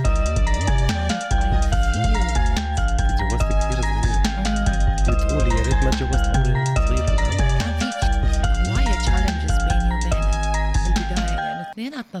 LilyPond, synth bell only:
\new Staff \with { instrumentName = "Synth bell" } { \time 4/4 \key c \minor \tempo 4 = 143 <ees'' ees'''>4 <bes'' bes'''>8 <aes'' aes'''>8 <g'' g'''>8 <f'' f'''>8 <g'' g'''>4 | <f'' f'''>4 <bes'' bes'''>8 <aes'' aes'''>8 <g'' g'''>8 <f'' f'''>8 <g'' g'''>8 <bes'' bes'''>8 | <ees'' ees'''>4 <bes'' bes'''>8 <aes'' aes'''>8 <g'' g'''>8 <f'' f'''>8 <g'' g'''>4 | <ees'' ees'''>4 <bes'' bes'''>8 <aes'' aes'''>8 <g'' g'''>8 <f'' f'''>8 <g'' g'''>8 <bes'' bes'''>8 |
<ees'' ees'''>4 <bes'' bes'''>8 <aes'' aes'''>8 <g'' g'''>8 <f'' f'''>8 <g'' g'''>4 | <f'' f'''>4 <bes'' bes'''>8 <aes'' aes'''>8 <g'' g'''>8 <f'' f'''>8 <g'' g'''>8 <bes'' bes'''>8 | <ees'' ees'''>4 <bes'' bes'''>8 <aes'' aes'''>8 <g'' g'''>8 <f'' f'''>8 <g'' g'''>4 | }